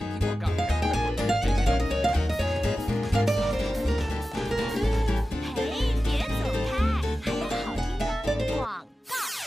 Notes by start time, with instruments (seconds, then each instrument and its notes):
Already playing: upright bass F#2, steel-string acoustic guitar D#3 F#3
0.00 steel-string acoustic guitar B3 D#4 G#4
0.21 upright bass G#2, steel-string acoustic guitar D#3 F#3 B3 D#4 G#4
0.45 upright bass F2, steel-string acoustic guitar F3 B3 D#4 G#4
0.58 steel-string acoustic guitar F5
0.69 upright bass D#2, steel-string acoustic guitar F3 B3 D#4 G#4 D#5
0.82 steel-string acoustic guitar B3 D#4 G#4 G5
0.93 upright bass A#1, steel-string acoustic guitar F3 G#3 D4 F4 A#4 G#5
1.08 steel-string acoustic guitar B4
1.17 upright bass G#1, steel-string acoustic guitar F3 G#3 D4 F4 A#4 D5
1.29 steel-string acoustic guitar F5
1.42 upright bass F#1, steel-string acoustic guitar D#3 F#3 C#4 D#4 A#4 F#5
1.48 steel-string acoustic guitar G#5
1.58 steel-string acoustic guitar F#5
1.66 upright bass A#1, steel-string acoustic guitar D#3 F#3 C#4 D#4 A#4 F5
1.80 steel-string acoustic guitar C#4 D#4 A#4 D#5
1.90 upright bass C#2, steel-string acoustic guitar D#3 F#3 C#4 D#4 A#4 C#5
2.04 steel-string acoustic guitar F5
2.13 upright bass D#2, steel-string acoustic guitar D#3 F#3 C#4 D#4 A#4 F#5
2.29 steel-string acoustic guitar D#5
2.39 upright bass F2, steel-string acoustic guitar F3 B3 D#4 G#4 C#5
2.63 upright bass G#2, steel-string acoustic guitar F3 B3 D#4 G#4
2.76 steel-string acoustic guitar B3 D#4 G#4, muted upright bass stroke
2.88 upright bass A#2, steel-string acoustic guitar F3 G#3 D4 F4 A#4
3.12 upright bass G#2, steel-string acoustic guitar F3 G#3 D4 F4 A#4 F5
3.28 steel-string acoustic guitar D5
3.36 upright bass G1, steel-string acoustic guitar D3 G3 A#3 D4 G4
3.53 steel-string acoustic guitar C5
3.59 steel-string acoustic guitar D3 G3 A#3 D4 G4
3.74 steel-string acoustic guitar A#3 D4 G4
3.85 upright bass D2, steel-string acoustic guitar D3 G3 A#3 D4 G4 A#4
4.01 steel-string acoustic guitar A4
4.10 steel-string acoustic guitar D3 G3 A#3 D4 G4
4.33 upright bass E1, steel-string acoustic guitar E3 A#3 D4 G4
4.51 steel-string acoustic guitar A#4
4.58 steel-string acoustic guitar E3 A#3 D4 G4
4.72 steel-string acoustic guitar A#3 D4 G4
4.76 steel-string acoustic guitar A4
4.82 upright bass A1, steel-string acoustic guitar E3 G3 C#4 E4 A4
5.08 steel-string acoustic guitar E3 G3 C#4 E4 A4
5.31 upright bass D2, steel-string acoustic guitar D3 F3 C4 D4 A4
5.56 steel-string acoustic guitar D3 F3 C4 D4 A4 C5
5.69 steel-string acoustic guitar C4 D4 A4 D5
5.79 upright bass A1, steel-string acoustic guitar D3 F3 C4 D4 A4
6.04 steel-string acoustic guitar D3 F3 C4 D4 A4
6.20 steel-string acoustic guitar D#5
6.28 upright bass A1, steel-string acoustic guitar D#3 G3 C4 G4 A4
6.45 steel-string acoustic guitar C5
6.53 steel-string acoustic guitar D#3 G3 C4 G4 A4
6.66 steel-string acoustic guitar C4 A4
6.78 upright bass D2, steel-string acoustic guitar D3 A3 C4 F#4 A4
7.02 steel-string acoustic guitar D3 A3 C4 F#4 A4
7.26 upright bass G1, steel-string acoustic guitar D3 F3 A#3 D4 G4 D5
7.41 steel-string acoustic guitar D#5
7.49 steel-string acoustic guitar D3 F3 A#3 D4 G4 F5
7.64 steel-string acoustic guitar A#3 D4 G4
7.75 upright bass E1, steel-string acoustic guitar E3 B3 D4 G#4 F#5
8.00 steel-string acoustic guitar E3 B3 D4 G#4 E5
8.24 upright bass A1, steel-string acoustic guitar D#3 G3 C4 G4 A4 D5
8.40 steel-string acoustic guitar C5
8.48 steel-string acoustic guitar D#3 G3 C4 G4 A4
8.62 steel-string acoustic guitar G4 A4